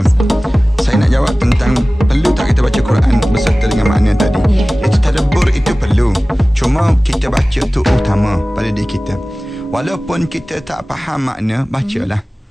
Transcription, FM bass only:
X:1
M:4/4
L:1/16
Q:"Swing 16ths" 1/4=123
K:G#m
V:1 name="FM bass" clef=bass
z2 G,,, G,,, z2 G,,, G,, z2 G,,, F,,,2 D,,, F,,, C,, | z2 G,,, G,,, z2 G,,, G,, z2 G,,, F,,,2 D,,, F,,, C,, | z2 G,,, G,,, z2 G,,, G,, z2 G,,, F,,,2 D,,, F,,, C,, | z2 G,,, G,,, z2 G,,, G,, z2 G,,, F,,,2 D,,, F,,, C,, |
G,,,12 z4 | z16 |]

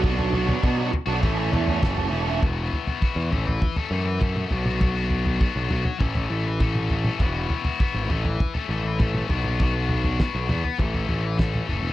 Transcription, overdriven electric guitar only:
X:1
M:4/4
L:1/16
Q:1/4=100
K:A
V:1 name="Overdriven electric guitar"
[F,B,DF]2 [F,B,DF]2 [F,B,DF] [B,DF]2 [B,DF] [E,A,CA] [A,CA]3 [E,A,CA] [A,CA] [E,A,CA] [A,CA] | z16 | z16 | z16 |
z16 |]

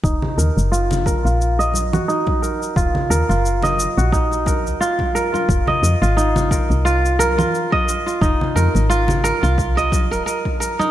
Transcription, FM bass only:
X:1
M:4/4
L:1/16
Q:"Swing 16ths" 1/4=88
K:Ebdor
V:1 name="FM bass" clef=bass
E,,, z E,, G,,,3 z B,,,4 z4 z | E,,, z E,, G,,,3 z B,,,4 D,, z4 | F,,, z F,, A,,,3 z C,,4 z4 z | F,,, z F,, A,,,3 z C,,4 E,,, z4 |]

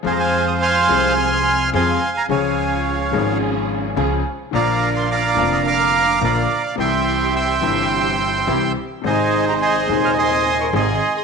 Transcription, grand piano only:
X:1
M:4/4
L:1/8
Q:1/4=107
K:Fm
V:1 name="Grand piano" clef=bass
[F,,F,A,CA]3 [C,,C,F,A,CA]3 [F,,F,A,CA] z | [D,,D,F,A,DA]3 [A,,,A,,F,A,DA]3 [D,,D,F,A,DA] z | [B,,,B,,=D,F,B,F]3 [F,,,F,,D,F,B,F]3 [B,,,B,,D,F,B,F] z | [C,,C,=E,G,=E]3 [G,,,G,,C,E,G,E]3 [C,,C,E,G,E] z |
[A,,,A,,C,E,A,E]3 [E,,,E,,C,E,A,E]3 [A,,,A,,C,E,A,E] z |]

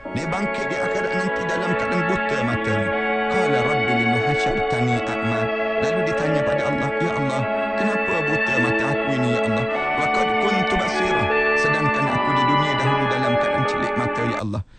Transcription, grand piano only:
X:1
M:3/4
L:1/8
Q:1/4=75
K:F#m
V:1 name="Grand piano"
F,, A, A C A A, | A,, A, A C A A, | A,, A, A C A A, | C,, A, A E A A, |
D,, A, A F A A, | B,,, D G d G D |]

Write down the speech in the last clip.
Dia bangkit di akhirat nanti dalam keadaan buta matanya. Qala rabbi lima hasyartani a'ma? Lalu ditanya pada Allah, Ya Allah, kenapa buta mata aku ini ya Allah? Wa qad kuntu basira. Sedangkan aku di dunia dahulu dalam keadaan celik mata ya Allah.